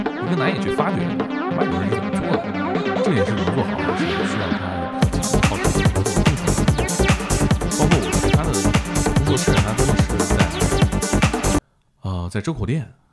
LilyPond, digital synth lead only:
\new Staff \with { instrumentName = "Digital synth lead" } { \clef bass \time 4/4 \tempo 4 = 145 << { r1 | g'8 r4 f'8 r8 aes'8 c''8 c''8 | g'8 r4 f'8 r8 aes'8 r4 | r1 |
r1 | r1 | r1 | } \\ { r1 | r16 g16 g16 r16 g16 g16 r16 g16 g16 g16 r16 g16 r16 g16 r16 g16 | r16 g16 g16 r16 g16 g16 r16 g16 g16 g16 r16 g16 r4 | r1 |
r1 | r1 | r1 | } >> }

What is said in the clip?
你更难以去发掘外国人是怎么做的。这件事能做好，也是需要他有比较强的好奇心和这种动手能力吧。包括我去他的工作室，他工作室在呃在周口店，